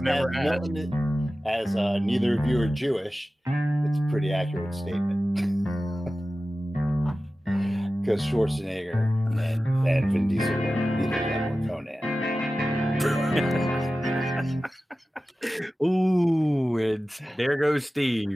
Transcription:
Already playing: F2
0.92 D2
1.28 F2
1.65 G2
2.37 D2
3.46 D3
4.56 F2
4.92 G2
5.66 F2
6.75 D2
7.12 F2
7.47 G2
8.19 D2
8.93 A2
9.65 C3
10.02 G2
10.37 D2 A2 D3 A3 C4 F4
10.74 D3 A3 C4 F4
11.10 D2 A2 D3 A3 C4 F4
11.28 D3 A3 C4 F4
11.47 muted clean electric guitar stroke
12.02 D3 A3 C4 F4
12.21 D3 A3 C4 F4
12.39 D3 A3 C4 F4
12.57 D2 A2 D3 A3 C4 F4
12.75 D3 A3 C4 F4
12.93 D3 A3 C4 F4
13.11 D3 A3 C4 F4
13.30 F2 C3 F3 G#3 C4 F4
13.66 F3 G#3 C4 F4
14.03 F2 C3 F3 G#3 C4 F4
14.21 F3 G#3 C4 F4
14.40 muted clean electric guitar stroke

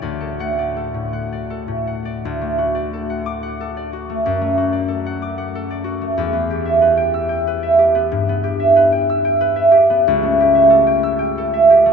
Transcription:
Already playing: A4
0.02 D2 D5
0.21 A4
0.39 A3 F#5
0.59 D5
0.77 A4
0.94 A2
1.13 F#5
1.33 D5
1.50 A4
1.68 A2
1.87 F#5
2.05 D5
2.25 D2
2.41 A3
2.58 F#4
2.75 D5
2.93 A4
3.10 F#5
3.26 D6
3.43 F#5
3.60 A4
3.77 D5
3.93 F#4
4.10 A3
4.26 F#2
4.41 A3
4.57 F#4
4.73 D5
4.88 A4
5.06 F#5
5.22 D6
5.38 F#5
5.55 A4
5.70 D5
5.84 F#4
6.01 A3
6.18 E2
6.33 B3
6.50 G4
6.66 E5
6.81 B4
6.97 G5
7.14 E6
7.29 G5
7.47 B4
7.63 E5
7.79 G4
7.95 B3
8.12 G2
8.29 B3
8.44 G4
8.60 E5
8.76 B4
8.92 G5
9.10 E6
9.25 G5
9.41 B4
9.56 E5
9.72 G4
9.90 B3
10.08 C#2
10.23 A3
10.40 G4
10.55 E5
10.70 A4
10.87 G5
11.03 E6
11.19 G5
11.38 A4
11.54 E5
11.70 G4
11.86 A3

